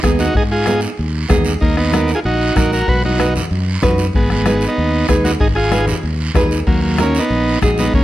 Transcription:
0.03 0.29 D#2 medium
0.03 0.25 B3 medium
0.03 0.25 D#4 medium
0.03 0.25 G#4 loud
0.03 bombo low medium
0.03 bombo rim medium
0.03 high conga medium
0.03 short guiro medium
0.19 0.34 D#4 medium
0.19 0.36 F#4 medium
0.19 short guiro medium
0.35 0.85 G#2 medium
0.35 0.43 D#4 medium
0.35 0.43 G#4 loud
0.35 bombo low medium
0.35 high conga soft
0.35 long guiro medium
0.52 0.81 F4 medium
0.52 0.81 G#4 medium
0.66 0.89 B3 medium
0.66 0.89 D#4 medium
0.66 0.89 G#4 medium
0.66 bombo rim medium
0.66 high conga medium
0.66 short guiro medium
0.81 short guiro medium
0.97 1.24 D#2 medium
0.97 high conga soft
0.97 long guiro medium
1.29 1.55 D#2 medium
1.29 1.51 B3 medium
1.29 1.52 D#4 medium
1.29 1.52 G#4 loud
1.29 bombo low medium
1.29 bombo rim medium
1.29 high conga medium
1.29 low conga medium
1.29 short guiro medium
1.45 short guiro medium
1.60 2.12 D#2 medium
1.60 1.76 A#3 medium
1.60 1.76 D#4 medium
1.60 bombo low medium
1.60 high conga soft
1.60 long guiro medium
1.77 2.12 B3 medium
1.77 2.11 D#4 medium
1.77 bombo rim medium
1.92 2.15 D#4 medium
1.92 2.15 F#4 medium
1.92 2.15 A#4 medium
1.92 bombo rim medium
1.92 high conga medium
1.92 short guiro medium
2.08 short guiro medium
2.15 2.20 F4 medium
2.15 2.19 G#4 medium
2.24 2.50 A#1 medium
2.24 2.54 D#4 medium
2.24 2.56 F#4 loud
2.24 high conga soft
2.24 long guiro medium
2.55 2.82 A#1 loud
2.55 2.78 D#4 medium
2.55 2.71 D#4 medium
2.55 2.78 F#4 medium
2.55 2.72 F#4 loud
2.55 2.78 A#4 medium
2.55 bombo low medium
2.55 bombo rim medium
2.55 high conga medium
2.55 short guiro medium
2.73 2.87 F#4 medium
2.73 2.89 A#4 medium
2.73 short guiro medium
2.88 3.39 B1 loud
2.88 3.03 F#4 medium
2.88 3.03 B4 loud
2.88 bombo low medium
2.88 high conga soft
2.88 long guiro medium
3.04 3.34 D#4 medium
3.04 3.34 F#4 medium
3.04 high conga medium
3.18 3.41 D#4 medium
3.18 3.41 F#4 medium
3.18 3.41 B4 medium
3.18 bombo rim medium
3.18 high conga medium
3.18 short guiro medium
3.36 low conga medium
3.36 short guiro medium
3.51 3.76 F#2 medium
3.51 high conga soft
3.51 long guiro medium
3.82 4.08 F#2 medium
3.82 4.05 D#4 medium
3.82 4.05 F#4 medium
3.82 4.05 B4 medium
3.82 bombo low medium
3.82 bombo rim medium
3.82 high conga medium
3.82 low conga medium
3.82 short guiro medium
3.98 short guiro medium
4.13 4.65 G#1 medium
4.13 4.30 G#3 medium
4.13 4.30 B3 medium
4.13 bombo low medium
4.13 high conga soft
4.13 long guiro medium
4.30 4.65 G#3 medium
4.30 4.67 B3 medium
4.30 bombo rim medium
4.30 high conga medium
4.45 4.68 D#4 medium
4.45 4.68 G#4 medium
4.45 4.68 B4 medium
4.45 bombo rim medium
4.45 high conga medium
4.45 short guiro medium
4.61 short guiro medium
4.68 5.07 B3 medium
4.68 5.07 D#4 medium
4.77 5.03 D#2 medium
4.77 high conga soft
4.77 long guiro medium
5.08 5.35 D#2 medium
5.08 5.31 D#4 medium
5.08 5.31 G#4 medium
5.08 5.31 B4 medium
5.08 bombo low medium
5.08 bombo rim medium
5.08 high conga medium
5.08 short guiro medium
5.24 5.32 D#4 medium
5.24 5.32 F#4 medium
5.24 high conga medium
5.24 short guiro medium
5.40 5.91 G#1 loud
5.40 5.48 D#4 medium
5.40 5.47 G#4 loud
5.40 bombo low medium
5.40 high conga soft
5.40 long guiro medium
5.55 5.86 F4 medium
5.55 5.85 G#4 medium
5.55 bombo rim medium
5.72 5.94 D#4 medium
5.72 5.94 G#4 medium
5.72 5.95 B4 medium
5.72 bombo rim medium
5.72 high conga medium
5.72 short guiro medium
5.87 low conga medium
5.87 short guiro medium
6.03 6.29 D#2 medium
6.03 high conga soft
6.03 long guiro medium
6.35 6.61 D#2 medium
6.35 6.58 D#4 medium
6.35 6.58 G#4 medium
6.35 6.58 B4 loud
6.35 bombo low medium
6.35 bombo rim medium
6.35 high conga medium
6.35 low conga medium
6.35 short guiro medium
6.51 short guiro medium
6.67 7.18 D#2 medium
6.67 6.81 F#3 medium
6.67 6.81 A#3 loud
6.67 bombo low medium
6.67 high conga soft
6.67 long guiro medium
6.82 7.02 F#3 medium
6.82 7.02 A#3 medium
6.98 7.21 D#4 medium
6.98 7.21 F#4 medium
6.98 7.21 A#4 medium
6.98 bombo rim medium
6.98 high conga medium
6.98 short guiro medium
7.02 7.18 A#3 medium
7.02 7.19 C#4 medium
7.15 short guiro medium
7.19 7.59 B3 medium
7.19 7.59 D#4 loud
7.30 7.56 A#1 medium
7.30 high conga soft
7.30 long guiro medium
7.62 7.87 A#1 medium
7.62 7.84 D#4 medium
7.62 7.84 F#4 medium
7.62 7.85 G#4 loud
7.62 bombo low medium
7.62 bombo rim medium
7.62 high conga medium
7.62 short guiro medium
7.78 7.93 B3 medium
7.78 7.93 D#4 medium
7.78 high conga medium
7.78 short guiro medium
7.94 8.03 D#2 medium
7.94 8.03 A#3 medium
7.94 8.03 C#4 loud
7.94 bombo low medium
7.94 high conga soft
7.94 long guiro medium

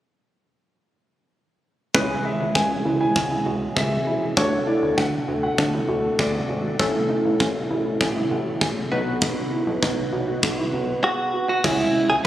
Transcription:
1.94 2.16 C#2 loud
1.94 4.33 E3 medium
1.94 4.33 G#3 medium
1.94 2.10 C#4 loud
1.94 4.33 C#4 medium
1.94 4.33 G#4 medium
1.94 2.14 B4 medium
1.94 kick loud
2.25 2.41 D#3 medium
2.25 2.44 E5 medium
2.40 2.51 C#2 medium
2.55 2.76 C#2 loud
2.55 2.71 C#4 medium
2.55 2.65 G#5 medium
2.55 kick loud
2.85 3.07 C#2 medium
2.85 2.93 E4 medium
3.01 3.08 E4 medium
3.01 3.43 G#5 medium
3.16 3.37 C#2 medium
3.16 3.24 C#4 medium
3.16 kick loud
3.31 3.39 E4 medium
3.46 3.67 C#2 medium
3.46 3.62 F#4 medium
3.76 3.98 C#2 loud
3.76 3.92 G#4 medium
3.76 4.19 E5 medium
3.76 kick loud
4.07 4.28 B1 medium
4.07 4.22 E4 medium
4.37 4.58 D2 loud
4.37 6.75 A3 medium
4.37 6.75 D4 medium
4.37 4.53 D4 medium
4.37 6.75 F#4 medium
4.37 6.75 A4 medium
4.37 4.56 C#5 loud
4.37 kick loud
4.67 4.83 E4 medium
4.67 4.87 D5 medium
4.82 4.93 D2 loud
4.97 5.19 D2 loud
4.97 5.13 D4 medium
4.97 5.07 F#5 medium
4.97 kick medium
5.28 5.49 D2 medium
5.28 5.36 F#4 medium
5.43 5.51 F#4 medium
5.43 5.86 F#5 medium
5.58 5.80 D2 medium
5.58 5.66 D4 medium
5.58 kick loud
5.73 5.81 E4 medium
5.89 6.10 D2 loud
5.89 6.04 F#4 medium
6.19 6.40 D2 loud
6.19 6.34 G#4 medium
6.19 6.62 D5 medium
6.19 kick loud
6.49 6.70 G#1 medium
6.49 6.65 F#4 medium
6.79 7.01 A1 loud
6.79 8.88 A3 medium
6.79 6.95 C#4 medium
6.79 8.88 C#4 medium
6.79 8.88 E4 medium
6.79 8.88 A4 medium
6.79 kick loud
7.10 7.25 D#4 medium
7.25 7.36 A1 medium
7.40 7.61 A1 medium
7.40 7.56 C#4 medium
7.40 kick loud
7.70 7.92 A1 medium
7.70 7.78 E4 medium
7.86 7.93 E4 medium
8.01 8.22 A1 loud
8.01 8.09 C#4 medium
8.01 kick loud
8.16 8.24 E4 medium
8.31 8.52 A1 loud
8.31 8.47 F#4 medium
8.61 8.83 A1 loud
8.61 8.77 G#4 medium
8.61 kick loud
8.91 9.34 B1 medium
8.91 11.60 B3 medium
8.91 11.60 D#4 medium
8.91 9.07 F#4 medium
8.91 11.60 F#4 medium
8.91 11.60 B4 medium
9.22 9.37 D#4 loud
9.22 kick loud
9.52 9.68 E4 medium
9.67 9.78 B1 loud
9.82 10.04 B1 loud
9.82 9.98 D#4 medium
9.82 kick loud
10.13 10.34 B1 loud
10.13 10.21 F#4 medium
10.28 10.36 F#4 medium
10.43 10.64 B1 loud
10.43 10.51 D#4 medium
10.43 kick loud
10.58 10.66 E4 medium
10.73 10.95 B1 loud
10.73 10.89 F#4 medium
11.04 11.48 F#4 medium
11.04 11.19 G#4 medium
11.34 11.50 F#4 medium
11.49 11.64 F#4 medium
11.64 11.85 C#2 loud
11.64 12.27 G#3 medium
11.64 12.27 C#4 medium
11.64 12.27 E4 medium
11.64 12.11 E4 medium
11.64 12.27 G#4 medium
11.64 kick loud
11.64 crash medium
12.10 12.20 C#2 medium
12.10 12.15 G#4 medium

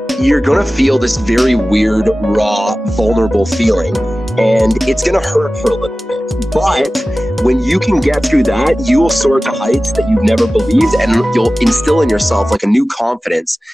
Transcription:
0.00 0.47 G#3 medium
0.00 0.49 G#3 medium
0.00 0.48 B3 medium
0.00 0.49 D#4 medium
0.00 0.49 F#4 medium
0.00 0.50 F#4 medium
0.00 0.49 B4 medium
0.09 0.26 C#5 medium
0.09 snare loud
0.21 0.44 G#1 loud
0.31 0.48 B4 medium
0.42 0.52 G#2 loud
0.49 0.86 A1 loud
0.49 3.89 A3 medium
0.49 3.92 A3 medium
0.49 3.90 B3 medium
0.49 3.92 B3 medium
0.49 3.92 C#4 medium
0.49 0.93 B4 loud
0.53 3.92 C#4 medium
0.53 3.93 E4 medium
0.85 1.02 A2 loud
0.95 1.35 B4 medium
1.01 1.16 A1 loud
1.16 2.04 A1 loud
1.38 1.55 D#5 medium
1.38 snare loud
1.59 1.99 C#5 medium
2.02 2.43 G#1 loud
2.02 2.19 D#5 medium
2.24 2.64 C#5 loud
2.35 cross-stick medium
2.67 3.07 C#5 medium
2.88 3.32 A1 loud
3.09 3.26 E5 medium
3.31 3.62 E2 loud
3.31 3.48 B4 medium
3.52 3.69 C#5 medium
3.52 snare loud
3.63 3.86 A1 loud
3.74 3.91 B4 medium
3.85 3.95 A2 loud
3.92 4.29 G#1 loud
3.92 7.32 G#3 medium
3.92 7.34 G#3 medium
3.92 7.33 B3 medium
3.92 7.35 D#4 medium
3.92 7.34 F#4 medium
3.92 4.35 B4 loud
3.92 7.34 B4 medium
3.92 closed hi-hat medium
3.96 7.34 D#4 medium
3.96 7.35 F#4 medium
4.28 4.58 B2 loud
4.28 closed hi-hat medium
4.38 4.78 B4 medium
4.59 5.25 G#1 loud
4.59 closed hi-hat medium
4.71 closed hi-hat medium
4.81 4.98 D#5 medium
4.81 snare loud
5.02 5.43 B4 medium
5.02 closed hi-hat medium
5.24 5.58 G#2 loud
5.24 closed hi-hat medium
5.45 5.62 C#5 medium
5.56 5.86 G#1 loud
5.66 6.07 B4 loud
5.66 closed hi-hat medium
5.99 closed hi-hat medium
6.09 6.50 B4 medium
6.31 6.65 G#1 loud
6.31 closed hi-hat medium
6.42 closed hi-hat medium
6.52 6.69 D#5 medium
6.52 closed hi-hat medium
6.64 6.73 B1 medium
6.74 6.91 B4 medium
6.85 closed hi-hat medium
6.95 7.12 C#5 medium
6.95 snare loud
7.06 7.29 G#1 loud
7.16 7.33 B4 loud
7.16 closed hi-hat medium
7.28 7.37 G#2 loud
7.38 7.72 A1 loud
7.38 10.77 A3 medium
7.38 10.77 B3 medium
7.38 10.77 C#4 medium
7.38 7.78 B4 loud
7.38 closed hi-hat medium
7.71 7.88 A2 loud
7.71 closed hi-hat medium
7.81 8.21 B4 medium
7.86 8.01 A1 loud
8.02 8.89 A1 loud
8.02 closed hi-hat medium
8.14 closed hi-hat medium
8.24 8.41 D#5 medium
8.24 snare loud
8.45 8.85 C#5 medium
8.45 closed hi-hat medium
8.67 closed hi-hat medium
8.88 9.29 G#1 loud
8.88 9.05 D#5 medium
9.09 9.50 C#5 loud
9.09 closed hi-hat medium
9.21 cross-stick medium
9.42 closed hi-hat medium
9.52 9.93 C#5 medium
9.74 10.18 A1 loud
9.74 closed hi-hat medium
9.85 closed hi-hat medium
9.95 10.12 E5 medium
9.95 closed hi-hat medium
10.16 10.48 E2 loud
10.16 10.34 B4 medium
10.28 closed hi-hat medium
10.38 10.55 C#5 medium
10.38 snare loud
10.49 10.72 A1 loud
10.59 10.76 B4 medium
10.59 closed hi-hat medium
10.59 open hi-hat medium
10.71 10.80 A2 loud
10.71 closed hi-hat medium
10.78 11.15 G#1 loud
10.78 12.56 G#3 medium
10.78 12.56 B3 medium
10.78 12.56 D#4 medium
10.78 12.56 F#4 medium
10.78 12.56 B4 medium
10.78 11.21 D#5 medium
10.78 11.21 B5 loud
10.78 closed hi-hat medium
10.78 crash loud
10.82 12.56 D#4 medium
10.82 12.56 F#4 medium
11.14 11.43 B2 loud
11.14 closed hi-hat medium
11.24 11.84 B4 medium
11.24 11.64 B5 medium
11.45 11.89 G#1 loud
11.45 closed hi-hat medium
11.57 closed hi-hat medium
11.66 11.83 D#6 medium
11.66 snare loud
11.88 12.06 G#2 loud
11.88 12.08 C#5 medium
11.88 12.28 B5 medium
11.88 closed hi-hat medium
12.04 12.20 G#1 loud
12.09 12.30 D#5 medium
12.09 closed hi-hat medium
12.21 12.56 D#2 loud
12.31 12.51 E5 medium
12.31 12.48 C#6 medium
12.52 12.56 D#5 loud
12.52 12.56 B5 loud
12.52 closed hi-hat medium

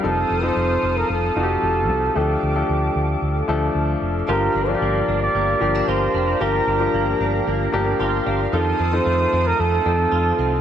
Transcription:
0.00 0.23 F1 medium
0.00 0.36 F3 medium
0.00 0.36 C4 medium
0.00 0.37 D#4 medium
0.00 0.37 A4 medium
0.00 4.24 A4 medium
0.00 2.12 F5 medium
0.00 2.14 D#6 medium
0.04 0.46 A4 medium
0.30 0.49 F1 medium
0.42 1.21 F3 medium
0.42 1.21 C4 medium
0.42 1.21 D#4 medium
0.42 1.21 A4 medium
0.42 0.99 C5 loud
0.56 0.76 F1 medium
0.83 1.02 F1 medium
0.97 1.10 A#4 medium
1.10 1.29 F1 medium
1.10 2.18 A4 medium
1.36 1.55 F1 medium
1.36 2.02 F3 medium
1.36 2.03 C4 medium
1.36 2.03 D#4 medium
1.36 1.43 F#4 medium
1.43 2.06 G4 medium
1.63 1.90 F1 medium
1.90 2.09 C2 medium
2.15 2.35 D2 medium
2.15 2.49 F3 medium
2.15 2.49 A3 medium
2.15 2.49 D4 medium
2.15 3.76 G4 medium
2.15 2.49 A4 medium
2.15 10.60 F5 medium
2.15 4.26 D6 medium
2.43 2.62 D2 medium
2.55 3.33 F3 medium
2.55 3.33 A3 medium
2.55 3.33 D4 medium
2.55 3.33 A4 medium
2.69 2.88 D2 medium
2.96 3.15 D2 medium
3.22 3.41 D2 medium
3.48 3.68 D2 medium
3.48 4.15 F3 medium
3.48 4.15 A3 medium
3.48 4.15 D4 medium
3.48 4.15 A4 medium
3.75 3.94 D2 medium
4.02 4.21 F1 medium
4.28 4.47 G1 loud
4.28 4.61 F3 medium
4.28 6.40 F3 medium
4.28 4.61 A#3 medium
4.28 4.62 D4 medium
4.28 5.88 F4 medium
4.28 8.49 G4 medium
4.28 4.62 G4 medium
4.28 4.70 A#4 medium
4.28 8.49 A#5 medium
4.55 4.74 G1 medium
4.55 5.07 D4 medium
4.67 5.45 F3 medium
4.67 5.45 A#3 medium
4.67 5.46 D4 medium
4.67 4.74 F4 medium
4.67 5.22 D5 loud
4.75 5.49 G4 medium
4.82 5.01 G1 medium
4.82 5.34 A#3 medium
5.08 5.27 G1 medium
5.08 5.61 D4 medium
5.22 5.90 D5 medium
5.35 5.54 G1 medium
5.35 6.92 A#3 medium
5.60 5.80 G1 medium
5.60 6.27 F3 medium
5.60 6.27 A#3 medium
5.60 5.75 C4 medium
5.60 6.27 D4 medium
5.60 6.28 G4 medium
5.75 6.13 D4 soft
5.88 6.07 G1 medium
5.88 6.41 F4 medium
5.88 6.43 C5 medium
6.14 6.33 F1 medium
6.14 6.66 D4 medium
6.40 6.60 G1 medium
6.40 6.73 F3 medium
6.40 8.52 F3 medium
6.40 6.74 A#3 medium
6.40 6.74 D4 medium
6.40 7.99 F4 medium
6.40 6.74 G4 medium
6.40 8.00 A#4 medium
6.67 6.86 G1 medium
6.67 7.19 D4 medium
6.80 7.58 F3 medium
6.80 7.58 A#3 medium
6.80 7.58 D4 medium
6.80 7.58 G4 medium
6.94 7.13 G1 medium
6.94 7.46 A#3 medium
7.20 7.39 G1 medium
7.20 7.72 D4 medium
7.47 7.66 G1 loud
7.47 8.58 A#3 medium
7.72 7.93 G1 medium
7.72 8.39 F3 medium
7.72 8.40 A#3 medium
7.72 8.25 D4 medium
7.72 8.40 D4 medium
7.72 8.40 G4 medium
7.72 7.98 A#5 medium
8.00 8.19 G1 medium
8.00 8.53 F4 medium
8.00 8.25 G5 medium
8.26 8.46 G1 medium
8.26 8.58 D4 medium
8.26 8.51 F5 medium
8.52 8.72 F2 medium
8.52 10.60 D#3 medium
8.52 8.86 F3 medium
8.52 8.86 C4 medium
8.52 8.86 D#4 medium
8.52 10.10 F4 medium
8.52 10.60 A4 medium
8.52 8.86 A4 medium
8.52 8.96 A4 medium
8.52 10.60 D#6 medium
8.79 8.99 F2 medium
8.79 9.32 C4 medium
8.92 9.70 F3 medium
8.92 9.70 C4 medium
8.92 9.71 D#4 medium
8.92 9.71 A4 medium
8.92 9.48 C5 loud
9.06 9.25 F2 medium
9.06 9.58 A3 medium
9.32 9.52 F2 medium
9.32 9.85 C4 medium
9.47 9.62 A#4 medium
9.59 9.78 F2 medium
9.59 10.60 A3 medium
9.59 10.60 A4 medium
9.85 10.05 F2 medium
9.85 10.52 F3 medium
9.85 10.38 C4 medium
9.85 10.52 C4 medium
9.85 10.52 D#4 medium
9.85 10.53 A4 medium
10.12 10.31 F2 medium
10.12 10.60 F4 medium
10.38 10.58 C2 medium
10.38 10.60 C4 medium

